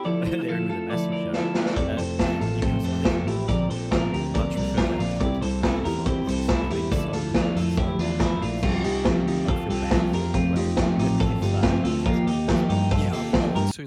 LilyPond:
<<
  \new Staff \with { instrumentName = "Clean electric guitar" } { \time 4/4 \key d \minor \tempo 4 = 140 <a' d''>8 <a' c''>8 <f' a'>8 <f' a'>8 <a' d''>8 <bes' d''>8 <f' a'>8 <d' f'>8 | <a' d''>8 <a' c''>8 <f' a'>8 <f' a'>8 <a' c''>8 <a' c''>8 <f' a'>8 <e' g'>8 | <bes' d''>8 <a' c''>8 <f' bes'>8 <g' bes'>8 <bes' d''>8 <bes' d''>8 <f' bes'>8 <d' f'>8 | <g' d''>8 <a' c''>8 <e' a'>8 <g' bes'>8 <g' c''>8 <a' c''>8 <e' a'>8 <e' g'>8 |
<a' d''>8 <f' a'>8 <d' f'>8 <f' a'>8 <e' g'>8 <d' f'>8 <a e'>8 <d' f'>8 | \key c \dorian <c' f'>8 <ees' g'>4 <ees' g'>8 <f' a'>8 <f' a'>4 <g' bes'>8 | <c' f'>8 <ees' g'>4 <ees' g'>8 <f' a'>8 <ees' g'>8 <c' f'>8 <f' a'>8 | <bes f'>8 <ees' g'>4 <ees' g'>8 <f' a'>8 <f' a'>4 <g' bes'>8 | }
  \new Staff \with { instrumentName = "Steel-string acoustic guitar" } { \time 4/4 \key d \minor <d f a e'>8 <f a e'>8 <d f a e'>8 <f a>8 <d f a e'>4 <d f a e'>4 | <f, c f a c'>8 <f a c'>8 <c f a c'>8 <f a c'>8 <f, c f a c'>4 <c f a c'>8 <f a c'>8 | <bes, d f c' d'>8 <f c' d'>8 <d f c' d'>4 <bes, d f c' d'>4 <d f c' d'>4 | <c g c' e'>8 <g c' e'>8 <c g c' e'>8 <g c' e'>8 <c g c' e'>4 <c g c' e'>8 <g c' e'>8 |
<d f a e'>8 <f a e'>8 <d f a e'>4 <d f a e'>4 <d f a e'>8 <f a e'>8 | \key c \dorian <c f c' f' g'>8 <c' f' g'>8 <c f c' f' g'>4 <f c' f' g'>8 <c' f' g'>8 <c f c' f' g'>8 <c' f' g'>8 | <f, c f a c' f'>8 <f a c' f'>8 <f, c f a c' f'>4 <f a c' f'>8 <f a c' f'>8 <f, c f a c' f'>8 <f a c' f'>8 | <ees f bes ees' g'>8 <bes ees' g'>8 <ees f bes ees' g'>4 <f bes ees' g'>8 <bes ees' g'>8 <ees f bes ees' g'>8 <bes ees' g'>8 | }
  \new Staff \with { instrumentName = "Picked electric bass" } { \clef bass \time 4/4 \key d \minor r1 | f,,8 f,,4 a,,4 f,,8 f,,8 a,,8 | bes,,8 bes,,4 d,4 c,4 bes,,8 | c,8 c,4 e,4 c,8 c,8 e,8 |
d,8 d,4 f,4 e,4 bes,,8 | \key c \dorian c,8 c,4 d,4 c,8 c,8 f,8 | f,,8 f,,4 a,,4 g,,4 d,8 | ees,8 ees,4 g,4 ees,8 ees,8 g,8 | }
  \new DrumStaff \with { instrumentName = "Drums" } \drummode { \time 4/4 r4 r4 r4 sn8 sn16 sn16 | <hh bd>8 hho8 <hh bd sn>8 hho8 <hh bd>8 hho8 <hh bd sn>8 hho8 | <hh bd>8 hho8 <hh bd sn>8 hho8 <hh bd>8 hho8 <hh bd sn>8 hho8 | <hh bd>8 hho8 <hh bd sn>8 hho8 <hh bd>8 hho8 <hh bd sn>8 hho8 |
<hh bd>8 hho8 <hh bd sn>8 hho8 <hh bd>8 hho8 <hh bd sn>8 hho8 | <cymc bd>8 hho8 <bd sn>8 hho8 <hh bd>8 hho8 <hh bd sn>8 hho8 | <hh bd>8 hho8 <hh bd sn>8 hho8 <hh bd>8 hho8 <hh bd sn>8 hho8 | <hh bd>8 hho8 <hh bd sn>8 hho8 <hh bd>8 hho8 <hh bd sn>8 hho8 | }
>>